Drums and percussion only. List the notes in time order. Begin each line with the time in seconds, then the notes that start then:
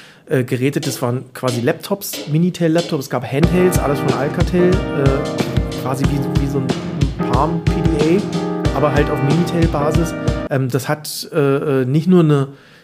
0.83 closed hi-hat
1.48 closed hi-hat
2.13 closed hi-hat
2.78 closed hi-hat
3.43 kick, closed hi-hat
3.74 kick, closed hi-hat
4.08 cross-stick, snare, closed hi-hat
4.40 kick, closed hi-hat
4.72 kick, closed hi-hat
5.06 kick, closed hi-hat
5.25 closed hi-hat
5.38 cross-stick, snare, closed hi-hat
5.57 kick
5.72 closed hi-hat
6.04 kick, closed hi-hat
6.35 kick, closed hi-hat
6.69 cross-stick, snare, closed hi-hat
7.01 kick, closed hi-hat
7.33 kick, closed hi-hat
7.67 kick, closed hi-hat
7.85 kick
7.99 cross-stick, snare, closed hi-hat
8.19 closed hi-hat
8.33 closed hi-hat
8.65 kick, closed hi-hat
8.96 kick, closed hi-hat
9.30 cross-stick, snare, closed hi-hat
9.62 kick, closed hi-hat
9.94 kick, closed hi-hat
10.28 kick, closed hi-hat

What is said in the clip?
äh, Geräte, das waren quasi Laptops, Minitel-Laptops, es gab Handhelds, alles von Alcatel, äh, qu- quasi wie, wie so ein Palm PDA, aber halt auf Minitel-Basis. Ähm, das hat äh, äh, nicht nur eine